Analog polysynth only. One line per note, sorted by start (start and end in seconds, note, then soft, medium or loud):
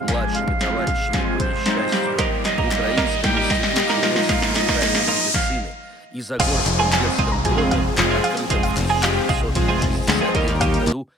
0.08 0.34 F3 medium
0.08 0.34 G#3 medium
0.08 0.34 C4 medium
0.08 0.34 D4 medium
0.60 0.87 F3 medium
0.60 0.87 G#3 medium
0.60 0.87 C4 medium
0.60 0.87 F4 medium
1.13 1.39 F3 medium
1.13 1.39 G#3 medium
1.13 1.39 C4 medium
1.13 1.39 F4 medium
1.66 1.92 F3 medium
1.66 1.92 G#3 medium
1.66 1.92 C4 medium
1.66 1.91 D#4 medium
1.92 2.55 G3 medium
1.92 2.55 A#3 medium
1.92 2.56 D#4 medium
1.92 2.56 G4 medium
2.71 2.97 G3 medium
2.71 2.97 A#3 medium
2.71 2.97 D#4 medium
2.71 2.97 G4 medium
3.24 3.50 G3 medium
3.24 3.50 A#3 medium
3.24 3.50 D#4 medium
3.24 3.50 G4 medium
3.76 4.02 G3 medium
3.76 4.02 A#3 medium
3.76 4.02 D#4 medium
3.76 4.03 G4 loud
4.03 4.66 F3 medium
4.03 4.66 A#3 medium
4.03 4.66 D#4 medium
4.03 4.66 F4 medium
4.81 5.08 F3 medium
4.81 5.08 A#3 medium
4.81 5.08 D#4 medium
4.81 5.08 G#4 medium
6.40 6.66 F3 medium
6.40 6.66 G#3 medium
6.40 6.66 C4 medium
6.40 6.66 F4 medium
6.40 6.66 G#4 loud
6.92 7.18 F3 medium
6.92 7.18 G#3 medium
6.92 7.18 C4 medium
6.92 7.18 F4 medium
6.92 7.19 G#4 medium
7.45 7.71 F3 medium
7.45 7.71 G#3 medium
7.45 7.71 C4 medium
7.45 7.71 F4 medium
7.45 7.71 G#4 medium
7.97 8.24 F3 loud
7.97 8.24 G#3 loud
7.97 8.24 C4 loud
7.97 8.24 F4 loud
7.97 8.24 G#4 loud
8.50 8.76 F3 medium
8.50 8.76 G#3 medium
8.50 8.76 C4 medium
8.50 8.76 F4 medium
8.50 8.76 G#4 medium
9.03 9.29 F3 medium
9.03 9.29 G#3 medium
9.03 9.29 C4 medium
9.03 9.29 F4 medium
9.03 9.29 G4 loud
9.56 9.82 F3 medium
9.56 9.82 G#3 medium
9.56 9.82 C4 medium
9.56 9.82 F4 medium
9.56 9.82 G#4 loud
10.08 10.34 F3 medium
10.08 10.34 G#3 medium
10.08 10.34 C4 medium
10.08 10.34 F4 medium
10.08 10.34 G#4 loud
10.34 10.93 G3 loud
10.34 10.93 A#3 medium
10.34 10.93 D#4 medium
10.34 10.93 G4 medium
10.34 10.93 A#4 loud